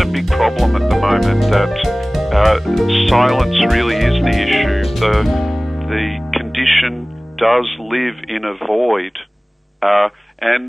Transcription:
Already playing: upright bass F2, upright piano F3 G#3 B3 D#4
0.16 ride
0.27 upright bass D#2, upright piano G4 C5, kick, ride
0.58 upright bass C2, upright piano G3 A#3 C4 F4, kick, hi-hat pedal, ride
0.81 upright piano D#5
0.90 upright bass G1, upright piano A#4 C5 G5, kick, ride
1.09 upright piano G3 A#3 C4 F4 A#4 C5 F5
1.21 upright bass G#1, kick, hi-hat pedal, ride
1.40 upright piano D#5, snare, ride
1.52 upright bass A#1, upright piano G4 C5, kick, ride
1.71 upright piano D5, muted upright bass stroke
1.83 upright bass C2, upright piano A#4 C5 F5, kick, hi-hat pedal, ride
2.03 ride
2.14 upright bass D2, upright piano G4 C5 D#5, kick, ride
2.24 upright bass C2
2.34 upright bass A#1, kick
2.45 upright bass D#2, kick, hi-hat pedal, ride
2.65 upright piano G3 A#3 D4 F4
2.77 upright bass G2, upright piano D4 F4 A#4, kick, ride
3.08 upright bass A#2, upright piano G3 A#3 D4 F4, kick, hi-hat pedal, ride
3.29 upright piano F4 A#4 D5, ride
3.39 upright bass F2, kick, ride
3.59 upright piano G3 A#3 D4 F4 A#4 D5 F5
3.70 upright bass D2, kick, hi-hat pedal, ride
3.89 upright piano D#5, snare, ride
4.01 upright bass A#1, upright piano F4 G#4 D5, kick, ride
4.21 upright piano G#3 C4 D4 F4 G#4 D5 F5
4.32 upright bass D2, kick, hi-hat pedal, ride
4.50 upright piano G#3 C4 D4 G4 D#5, ride
4.63 upright bass C2, upright piano F4 G#4 D5
4.82 snare
4.94 upright bass A#1, snare, hi-hat pedal
5.13 kick, crash
5.19 upright piano D#2 D#3
5.25 upright bass D#2, upright piano C4 D#5, kick, crash
5.31 upright piano G4

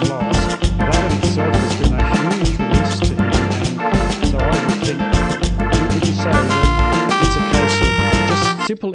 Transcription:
0.02 clean electric guitar E3, closed hi-hat, low conga, shekere
0.20 clean electric guitar A#3 D4 A4, high conga
0.31 fingered electric bass F1, clean electric guitar F3 D4 A4, tonewheel organ A#3 D4 F4, muted clean electric guitar stroke, kick, open hi-hat, shekere
0.35 tonewheel organ A#4, high conga, low conga
0.50 closed hi-hat, shekere
0.62 fingered electric bass G1, clean electric guitar F3, kick, closed hi-hat, shekere
0.79 tonewheel organ A#3 D4 F4 C5, clean electric guitar A#3 D4 A4, high conga
0.93 clean electric guitar E3 F3 A#3 D4 A4, kick, snare, closed hi-hat, shekere
1.09 fingered electric bass G2, snare, closed hi-hat, shekere
1.23 fingered electric bass G2, clean electric guitar F3, snare, closed hi-hat, low conga, shekere
1.39 tonewheel organ A#3 D4 F4 A4, clean electric guitar A#3 D4 A4
1.52 clean electric guitar F3 G3 A#3 A4, kick, open hi-hat, high conga, low conga, shekere
1.70 snare, closed hi-hat, high conga, shekere
1.84 fingered electric bass A#1, clean electric guitar D3, kick, closed hi-hat, high conga, shekere
1.98 tonewheel organ A#3 D4 F4 A#4, clean electric guitar A#3 D4 A4, kick
2.12 clean electric guitar E3 F3 A#3 D4 A4, snare, closed hi-hat, high conga, shekere
2.31 snare, closed hi-hat, shekere
2.41 fingered electric bass G1, clean electric guitar E3, snare, closed hi-hat, low conga, shekere
2.59 clean electric guitar A#3 D4 A4, high conga
2.71 fingered electric bass G2, clean electric guitar F3 A#3 D4 A4, tonewheel organ A#3 D4 F4 A4, kick, closed hi-hat, high conga, low conga, shekere
2.91 closed hi-hat, shekere
3.02 clean electric guitar F3, kick, closed hi-hat, shekere
3.17 fingered electric bass G2, tonewheel organ A#3 D4 F4 A#4, clean electric guitar A#3 D4 A4, high conga
3.32 fingered electric bass G2, clean electric guitar E3 F3 A#3 D4 A4, kick, snare, closed hi-hat, shekere
3.50 snare, shekere
3.62 clean electric guitar F3, snare, closed hi-hat, low conga, shekere
3.77 tonewheel organ A#3 D4 F4 A4, clean electric guitar A#3 D4 A4
3.92 fingered electric bass G1, clean electric guitar F3 G3 A#3 D4 A4, kick, snare, open hi-hat, high conga, low conga, shekere
4.10 snare, closed hi-hat, high conga, shekere
4.23 fingered electric bass F1, clean electric guitar D3, kick, closed hi-hat, high conga, shekere
4.37 tonewheel organ A#3 D4 F4 A#4, clean electric guitar A#3 D4 A4, kick
4.52 clean electric guitar E3 F3 A#3 D4 A4, snare, closed hi-hat, high conga, shekere
4.68 snare, closed hi-hat, high conga, shekere
4.82 clean electric guitar E3, tonewheel organ C5, snare, closed hi-hat, low conga, shekere
4.99 clean electric guitar A#3 D4 A4, high conga
5.12 fingered electric bass F1, clean electric guitar F3 A#3 D4 A4, tonewheel organ A#3 D4 F4 A4, kick, open hi-hat, low conga, shekere
5.29 closed hi-hat, low conga, shekere
5.42 fingered electric bass G1, clean electric guitar F3, kick, closed hi-hat, shekere
5.58 tonewheel organ A#3 D4 F4 A4, clean electric guitar A#3 D4 A4, high conga
5.72 clean electric guitar E3 F3 A#3 D4 A4, kick, snare, closed hi-hat, shekere
5.89 fingered electric bass G2, snare, closed hi-hat, shekere
6.02 fingered electric bass G2, clean electric guitar F3, snare, closed hi-hat, low conga, shekere
6.18 tonewheel organ A#3 D4 F4 A#4, clean electric guitar A#3 D4 A4
6.31 clean electric guitar F3 G3 A#3 D4 A4, tenor saxophone D4, kick, open hi-hat, high conga, low conga, shekere
6.49 tenor saxophone F4, snare, closed hi-hat, shekere
6.62 fingered electric bass A#1, clean electric guitar D3, kick, snare, closed hi-hat, shekere
6.77 tonewheel organ A#3 D4 F4 A#4, clean electric guitar A#3 D4 A4, kick
6.92 clean electric guitar E3 F3 A#3 D4 A4, snare, closed hi-hat, high conga, shekere
7.09 tenor saxophone G4, snare, closed hi-hat, shekere
7.22 fingered electric bass G1, clean electric guitar E3, closed hi-hat, low conga, shekere
7.39 clean electric guitar A#3 D4 A4, high conga
7.51 fingered electric bass G2, clean electric guitar F3 A#3 D4 A4, tonewheel organ A#3 D4 F4 C5, tenor saxophone A#4, muted clean electric guitar stroke, kick, closed hi-hat, high conga, low conga, shekere
7.69 closed hi-hat, shekere
7.82 clean electric guitar F3, kick, closed hi-hat, shekere
7.97 fingered electric bass G2, tonewheel organ A#3 D4 F4 A4, clean electric guitar A#3 D4 A4, high conga
8.12 fingered electric bass G2, clean electric guitar E3 F3 A#3 D4 A4, kick, snare, closed hi-hat, shekere
8.29 tenor saxophone G4, snare, shekere
8.42 clean electric guitar F3, tenor saxophone G4, closed hi-hat, shekere
8.57 tonewheel organ A#3 D4 F4 A4, clean electric guitar A#3 D4 A4, tenor saxophone F4

